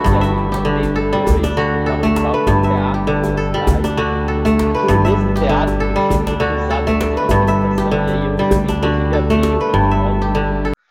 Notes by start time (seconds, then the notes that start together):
Already playing: D3 A3 E4 F#4 A4 B4 C#5
0.04 G1 G2, djembe slap, djembe bass
0.21 E5, djembe tone
0.37 djembe slap
0.52 G4, djembe slap
0.65 D3
0.83 djembe tone
0.96 A4
1.13 G3, djembe slap
1.26 D2, djembe bass
1.43 D4, djembe slap, djembe tone
1.57 D3 F#4, djembe slap
1.86 A4
2.03 A3, djembe tone
2.16 djembe slap
2.34 B4, djembe slap
2.47 G1 G2, djembe slap, djembe bass
2.63 E5, djembe tone
2.77 djembe slap
2.94 G4
3.07 D3
3.23 djembe tone
3.37 A4
3.54 G3, djembe slap
3.67 D2, djembe bass
3.84 D4, djembe slap, djembe tone
3.97 D3 F#4, djembe slap
4.28 A4
4.45 A3, djembe tone
4.59 djembe slap
4.75 B4, djembe slap
4.88 G1 G2, djembe slap, djembe bass
5.05 E5, djembe tone
5.20 djembe slap
5.36 G4, djembe slap
5.49 D3
5.67 djembe tone
5.80 A4
5.96 G3, djembe slap
6.10 D2, djembe bass
6.27 D4, djembe slap, djembe tone
6.40 D3 F#4, djembe slap
6.70 A4
6.87 A3, djembe tone
7.01 djembe slap
7.17 B4, djembe slap
7.29 G1 G2, djembe slap, djembe bass
7.47 E5, djembe tone
7.61 djembe slap
7.78 G4, djembe slap
7.91 D3
8.08 djembe tone
8.22 djembe slap
8.38 G3, djembe slap
8.51 D2, djembe bass
8.69 D4, djembe slap, djembe tone
8.83 D3 F#4
9.13 A4
9.30 A3, djembe slap, djembe tone
9.43 djembe slap
9.60 B4, djembe slap
9.73 G1 G2
9.91 E5
10.22 G4
10.35 D3
10.65 A4